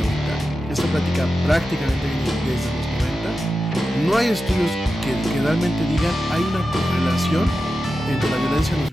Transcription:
<<
  \new Staff \with { instrumentName = "Lead electric guitar" } { \time 4/4 \key a \dorian \tempo 4 = 81 r1 | r1 | d''2 d''8 a'8 fis'8 r8 | }
  \new Staff \with { instrumentName = "Distorted electric guitar" } { \clef bass \time 4/4 \key a \dorian <d, a, d>8 <d, a,>8 <f, c f>4 <c g c'>8 <d, a, d>4. | <a, e a>8 <a, e>8 <c g c'>4 <g d' g'>8 <a, e a>4. | <d, a, d>8 <d, a,>8 <f, c f>4 <d, a, d>8 <d, a,>8 <a, e a>8 <d, a, d>8 | }
  \new Staff \with { instrumentName = "Picked electric bass" } { \clef bass \time 4/4 \key a \dorian d,,8 d,,8 f,,4 c,8 d,,4. | a,,8 a,,8 c,4 g,8 a,,4. | d,,8 d,,8 f,,4 d,,8 d,,8 a,,8 d,,8 | }
  \new DrumStaff \with { instrumentName = "Drums" } \drummode { \time 4/4 <hh bd>8 hh8 <hh sn>8 hh8 <hh bd>8 <hh bd>8 <hh sn>8 hh8 | <hh bd>8 hh8 <hh sn>8 hh8 <hh bd>8 <hh bd>8 <hh sn>16 sn16 hh8 | <cymc bd>8 hho8 <hho sn>8 hho8 <hho bd>8 hho8 <hho sn>8 <hho bd>8 | }
>>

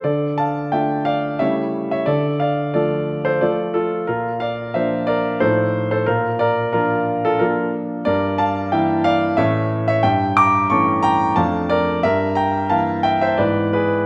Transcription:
<<
  \new Staff \with { instrumentName = "Grand piano" } { \time 3/4 \key d \minor \tempo 4 = 90 <a' d''>8 <f'' a''>8 <e'' g''>8 <d'' f''>8 <cis'' e''>8. <cis'' e''>16 | <a' d''>8 <d'' f''>8 <a' d''>8. <a' c''>16 <a' d''>8 <f' a'>8 | <f' bes'>8 <d'' f''>8 <c'' e''>8 <bes' d''>8 <a' c''>8. <a' c''>16 | <f' bes'>8 <bes' d''>8 <f' bes'>8. <f' a'>16 <f' bes'>8 r8 |
<bes' d''>8 <f'' a''>8 <e'' g''>8 <d'' f''>8 <cis'' e''>8. <cis'' e''>16 | <e'' g''>8 <bes'' d'''>8 <a'' cis'''>8 <g'' bes''>8 <f'' a''>8 <bes' d''>8 | <bes' e''>8 <g'' bes''>8 <f'' a''>8 <e'' g''>16 <c'' e''>16 <b' d''>8 <gis' b'>8 | }
  \new Staff \with { instrumentName = "Grand piano" } { \time 3/4 \key d \minor d4 <a d' f'>4 <cis g a e'>4 | d4 <f a f'>4 <f a f'>4 | bes,4 <f bes d'>4 <a, f ees'>4 | bes,4 <f bes d'>4 <f bes d'>4 |
g,4 <e bes e'>4 <a, e a cis'>4 | g,4 <e a cis'>4 <f, f a d'>4 | g,4 <e bes e'>4 <gis, e b e'>4 | }
>>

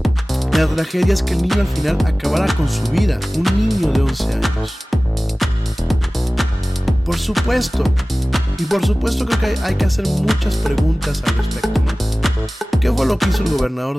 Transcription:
<<
  \new Staff \with { instrumentName = "Analog synth bass" } { \clef bass \time 4/4 \key g \major \tempo 4 = 123 r8 c,8 r16 g,,16 r8. c,8 r16 c,8 r16 g,,16~ | g,,16 r16 d,8 r16 a,,4 g,,8 r16 a,,8 r16 a,,16~ | a,,16 r16 a,,8 r16 a,16 r8. a,,8 r16 a,,8 r16 e,,16~ | e,,16 r16 b,,8 r16 fis,,4 e,,8 r16 e,,8 r16 c,16~ |
c,16 r16 c,8 r16 g,,16 r8. c,8 r16 c,8 r16 g,,16~ | g,,16 r16 d,8 r16 a,,4 g,,8 r16 a,,8 r16 a,,16~ | a,,16 r16 a,,8 r16 a,16 r8. a,,8 r16 a,,8 r16 e,,16 | }
  \new DrumStaff \with { instrumentName = "Drums" } \drummode { \time 4/4 <hh bd>16 hc16 hho16 hh16 <hc hh bd>8 hho16 hh16 <hh bd>8 hho16 hh16 <hc hh bd>8 hho16 hh16 | <hh bd>8 hho16 hh16 <hc hh bd>8 hho16 hh16 <hh bd>8 <hc hho>16 hh16 <hc hh bd>8 hho16 hh16 | <hh bd>16 hc16 hho16 hh16 <hc hh bd>8 hho16 hh16 <hh bd>8 hho16 hh16 <hc hh bd>8 hho16 hh16 | <hh bd>16 hc16 hho16 hh16 <hc hh bd>8 hho16 hh16 <hh bd>8 <hc hho>16 hh16 <hc hh bd>8 hho16 hh16 |
<hh bd>16 hc16 hho16 hh16 <hc hh bd>8 hho16 <hh ss>16 <hh bd>8 hho16 hh16 <hc hh bd>16 ss16 hho16 hh16 | <hh bd>8 hho16 hh16 <hc hh bd>8 hho16 <hh ss>16 <hh bd>8 <hc hho>16 hh16 <hc hh bd>16 ss16 hho16 <hh ss>16 | <hh bd>16 hc16 hho16 hh16 <hc hh bd>8 hho16 <hh ss>16 <hh bd>8 hho16 hh16 <hc hh bd>16 ss16 hho16 hh16 | }
>>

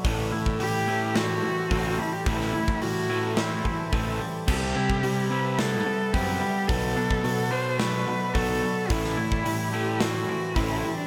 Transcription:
<<
  \new Staff \with { instrumentName = "Ambient pad" } { \time 4/4 \key a \dorian \tempo 4 = 108 << { a''1 | a''1 | e''1 | <d'' b''>1 |
<a'' c'''>1 | } \\ { a'1~ | a'1 | b'1 | a'1~ |
a'1 | } >> }
  \new Staff \with { instrumentName = "Cello" } { \time 4/4 \key a \dorian r4 g'4 fis'4. e'16 g'16 | e'4 fis'4 e'4. r8 | g'4. b'8 a'4 g'4 | a'4. c''8 b'4 a'4 |
e'4. g'8 fis'4 e'8. d'16 | }
  \new Staff \with { instrumentName = "Clean electric guitar" } { \clef bass \time 4/4 \key a \dorian a,8 e'8 g8 e'8 c'8 e8 c'8 g8 | a,8 e'8 g8 e'8 c'8 e8 c'8 g8 | c8 e'8 g8 e'8 b8 c8 b8 g8 | b,8 d'8 fis8 d'8 a8 b,8 a8 fis8 |
a,8 e'8 g8 e'8 c'8 e8 c'8 g8 | }
  \new Staff \with { instrumentName = "Overdriven electric guitar" } { \clef bass \time 4/4 \key a \dorian <a, e a>8 <a, e>8 <a, e>8 <a, e a>8 <a, e>8 <a, e>8 <a, e a>8 <a, e>8 | <a, e a>8 <a, e>8 <a, e>8 <a, e a>8 <a, e>8 <a, e>8 <a, e a>8 <a, e>8 | <c g c'>8 <c g>8 <c g>8 <c g c'>8 <c g>8 <c g>8 <c g c'>8 <c g>8 | <b, fis b>8 <b, fis>8 <b, fis>8 <b, fis b>8 <b, fis>8 <b, fis>8 <b, fis b>8 <b, fis>8 |
<a, e a>8 <a, e>8 <a, e>8 <a, e a>8 <a, e>8 <a, e>8 <a, e a>8 <a, e>8 | }
  \new Staff \with { instrumentName = "Fingered electric bass" } { \clef bass \time 4/4 \key a \dorian a,,8 a,2 r8 a,,8 r8 | a,,8 a,2 r8 a,,8 r8 | c,8 c2 r8 fis,8 r8 | b,,8 b,2 r8 b,,8 r8 |
a,,8 a,2 r8 a,,8 r8 | }
  \new DrumStaff \with { instrumentName = "Drums" } \drummode { \time 4/4 <hho bd>8. bd16 hho4 <hho sn>4 <hho bd>4 | <hho bd>16 sn8 bd16 hho4 <hho sn>8 bd8 <hho bd>4 | <cymc bd>8. bd16 hho4 <hho sn>4 <hho bd>4 | <hho bd>8. bd16 hho4 <hho sn>4 <hho bd>4 |
<hho bd>16 sn8 bd16 hho4 <hho sn>4 <hho bd>4 | }
>>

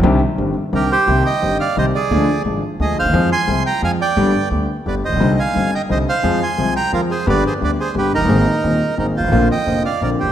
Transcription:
<<
  \new Staff \with { instrumentName = "Bandoneon" } { \time 3/4 \key c \minor \tempo 4 = 174 r2 <g' bes'>8 <g' c''>8~ | <g' c''>8 <ees'' g''>4 <d'' f''>8 <c'' ees''>8 <aes' d''>8~ | <aes' d''>4 r4 <aes' ees''>8 <c'' f''>8~ | <c'' f''>8 <aes'' c'''>4 <g'' bes''>8 <f'' aes''>8 <d'' g''>8~ |
<d'' g''>4 r4 <b' d''>8 <c'' ees''>8~ | <c'' ees''>8 <f'' aes''>4 <ees'' g''>8 <c'' ees''>8 <c'' f''>8~ | <c'' f''>8 <aes'' c'''>4 <g'' bes''>8 <f' bes'>8 <aes' c''>8 | <b' d''>8 <aes' c''>8 <b' d''>8 <aes' c''>8 <g' b'>8 <ees' bes'>8~ |
<ees' bes'>2 <ees' bes'>8 <f' c''>8~ | <f' c''>8 <ees'' g''>4 <d'' f''>8 <bes' d''>8 <g' c''>8 | }
  \new Staff \with { instrumentName = "Grand piano" } { \clef bass \time 3/4 \key c \minor <c, c ees c' d' g'>8 r8 <g,, g, ees c' d' g'>8 r8 <c, c ees c' d' g'>8 r8 | <c, c ees g c' g'>8 r8 <g,, g, ees g c' g'>8 r8 <c, c ees g c' g'>8 r8 | <d, d f aes d' aes'>8 r8 <aes,, aes, f aes d' aes'>8 r8 <d, d f aes d' aes'>8 r32 d,32 ees,32 e,32 | <f, f aes c' aes'>8 r8 <c, c f aes c' aes'>8 r8 <f, f aes c' aes'>8 r8 |
<g,, g, d g b g'>8 r8 <d, d g b g'>8 r8 <g,, g, d g b g'>8 r32 a,,32 bes,,32 b,,32 | <c, c d g c' ees'>8 r8 <g,, g, d g c' ees'>8 r8 <c, c d g c' ees'>8 r8 | <f, f aes c' aes'>8 r8 <c, c f aes c' aes'>8 r8 <f, f aes c' aes'>8 r8 | <g,, g, d g b g'>8 r8 <d, d g b g'>8 r8 <g,, g, d g b g'>8 r32 f,,32 fis,,32 g,,32 |
<aes,, aes, ees bes c' aes'>8 r8 <ees,, ees, ees bes c' aes'>8 r8 <aes,, aes, ees bes c' aes'>8 r32 g,,32 aes,,32 a,,32 | <bes,, bes, d bes c' f'>8 r8 <f,, f, d bes c' f'>8 r8 <bes,, bes, d bes c' f'>8 r32 a,,32 bes,,32 r32 | }
  \new Staff \with { instrumentName = "Upright bass" } { \clef bass \time 3/4 \key c \minor c,16. r8 r32 g,,16. r8 r32 c,16. r8 r32 | c,16. r8 r32 g,,16. r8 r32 c,16. r8 r32 | d,16. r8 r32 aes,,16. r8 r32 d,16. r16 d,32 ees,32 e,32 | f,16. r8 r32 c,16. r8 r32 f,16. r8 r32 |
g,,16. r8 r32 d,16. r8 r32 g,,16. r16 a,,32 bes,,32 b,,32 | c,16. r8 r32 g,,16. r8 r32 c,16. r8 r32 | f,16. r8 r32 c,16. r8 r32 f,16. r8 r32 | g,,16. r8 r32 d,16. r8 r32 g,,16. r16 f,,32 fis,,32 g,,32 |
aes,,16. r8 r32 ees,16. r8 r32 aes,,16. r16 g,,32 aes,,32 a,,32 | bes,,16. r8 r32 f,,16. r8 r32 bes,,16. r16 a,,32 bes,,32 r32 | }
>>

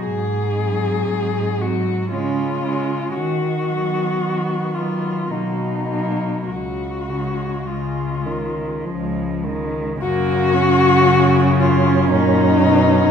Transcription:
<<
  \new Staff \with { instrumentName = "Cello" } { \time 3/4 \key fis \major \tempo 4 = 57 gis'4. fis'8 eis'4 | fis'4. eis'8 dis'4 | fis'4 eis'4 r4 | fis'4. eis'8 dis'4 | }
  \new Staff \with { instrumentName = "Cello" } { \time 3/4 \key fis \major r8 bis4 bis8 cis'8 cis'8 | r8 b4 b8 ais8 ais8 | r8 gis4 gis4 gis8 | ais8 cis'2~ cis'8 | }
  \new Staff \with { instrumentName = "Cello" } { \clef bass \time 3/4 \key fis \major r8 fis4 fis8 gis8 gis8 | r8 fis4 fis8 fis8 fis8 | r8 cis8 cis8 dis8 eis8 dis8 | cis2 ais,8 b,8 | }
  \new Staff \with { instrumentName = "Cello" } { \clef bass \time 3/4 \key fis \major gis,4 gis,4 cis4 | dis4 dis4 b,4 | cis,4 cis,4 cis,4 | fis,2. | }
>>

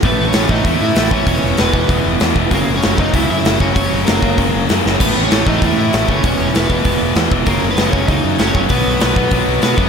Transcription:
<<
  \new Staff \with { instrumentName = "Overdriven electric guitar" } { \time 4/4 \key a \lydian \tempo 4 = 194 <b b'>8. <cis' cis''>8. <dis' dis''>8 <e' e''>8 <e' e''>4 <cis' cis''>8 | <cis' cis''>4 <b b'>2 r4 | <ais ais'>8. <cis' cis''>8. <dis' dis''>8 <e' e''>8 <e' e''>4 <cis' cis''>8 | <cis' cis''>4 <ais ais'>2 r4 |
<b b'>8. <cis' cis''>8. <dis' dis''>8 <e' e''>8 <e' e''>4 <cis' cis''>8 | <cis' cis''>4 <b b'>2 r4 | <ais ais'>8. <b b'>8. <cis' cis''>8 <dis' dis''>4 <cis' cis''>8 <cis' cis''>8 | <b b'>2. <b b'>4 | }
  \new Staff \with { instrumentName = "Distorted electric guitar" } { \clef bass \time 4/4 \key a \lydian <a, e a>4 <a, e a>8 <a, e a>8 <a, e a>4 <a, e a>8 <a, e a>8 | <e, b, e>4 <e, b, e>8 <e, b, e>8 <e, b, e>4 <e, b, e>8 <e, b, e>8 | <fis, cis fis>4 <fis, cis fis>8 <fis, cis fis>8 <fis, cis fis>4 <fis, cis fis>8 <fis, cis fis>8 | <fis, cis fis>4 <fis, cis fis>8 <fis, cis fis>8 <fis, cis fis>4 <fis, cis fis>8 <fis, cis fis>8 |
<a, e a>4 <a, e a>8 <a, e a>8 <a, e a>4 <a, e a>8 <a, e a>8 | <e, b, e>4 <e, b, e>8 <e, b, e>8 <e, b, e>4 <e, b, e>8 <e, b, e>8 | <fis, cis fis>4 <fis, cis fis>8 <fis, cis fis>8 <fis, cis fis>4 <fis, cis fis>8 <fis, cis fis>8 | <b, fis b>4 <b, fis b>8 <b, fis b>8 <b, fis b>4 <b, fis b>8 <b, fis b>8 | }
  \new Staff \with { instrumentName = "Distorted electric guitar" } { \clef bass \time 4/4 \key a \lydian <a, e a>4 <a, e a>8 <a, e a>8 <a, e a>4 <a, e a>8 <a, e a>8 | <e, b, e>4 <e, b, e>8 <e, b, e>8 <e, b, e>4 <e, b, e>8 <e, b, e>8 | <fis, cis fis>4 <fis, cis fis>8 <fis, cis fis>8 <fis, cis fis>4 <fis, cis fis>8 <fis, cis fis>8 | <fis, cis fis>4 <fis, cis fis>8 <fis, cis fis>8 <fis, cis fis>4 <fis, cis fis>8 <fis, cis fis>8 |
<a, e a>4 <a, e a>8 <a, e a>8 <a, e a>4 <a, e a>8 <a, e a>8 | <e, b, e>4 <e, b, e>8 <e, b, e>8 <e, b, e>4 <e, b, e>8 <e, b, e>8 | <fis, cis fis>4 <fis, cis fis>8 <fis, cis fis>8 <fis, cis fis>4 <fis, cis fis>8 <fis, cis fis>8 | <b, fis b>4 <b, fis b>8 <b, fis b>8 <b, fis b>4 <b, fis b>8 <b, fis b>8 | }
  \new Staff \with { instrumentName = "Picked electric bass" } { \clef bass \time 4/4 \key a \lydian a,,8 a,,8 a,,8 a,,8 e,8 a,8 a,,8 a,,8 | e,,8 e,,8 e,,8 e,,8 e,,8 e,,8 e,8 e,,8 | fis,,8 fis,,8 fis,,8 fis,,8 cis,8 fis,8 fis,,8 fis,,8 | fis,,8 fis,,8 fis,,8 fis,,8 fis,,8 fis,,8 fis,8 fis,,8 |
a,,8 a,,8 a,,8 a,,8 e,8 a,8 a,,8 fis,,8 | e,,8 e,,8 e,,8 e,,8 e,,8 e,,8 e,8 e,,8 | fis,,8 fis,,8 fis,,8 fis,,8 cis,8 fis,8 fis,,8 fis,,8 | b,,8 b,,8 b,,8 b,,8 b,,8 b,,8 b,8 fis,8 | }
  \new DrumStaff \with { instrumentName = "Drums" } \drummode { \time 4/4 <hho bd>4 <hho sn>8 bd8 <hho bd>4 <hho sn>8 bd8 | <hho bd>4 <hho sn>8 bd8 <hho bd>4 <hho sn>8 bd8 | <hho bd>4 <hho sn>8 bd8 <hho bd>4 <hho sn>8 bd8 | <hho bd>4 <hho sn>8 bd8 <hho bd>4 <hho sn>8 sn8 |
<cymc bd>4 <hho sn>8 bd8 <hho bd>4 <hho sn>8 bd8 | <hho bd>4 <hho sn>8 bd8 <hho bd>4 <hho sn>8 bd8 | <hho bd>4 <hho sn>8 bd8 <hho bd>4 <hho sn>8 bd8 | <hho bd>4 <hho sn>8 bd8 <hho bd>4 <hho sn>8 bd8 | }
>>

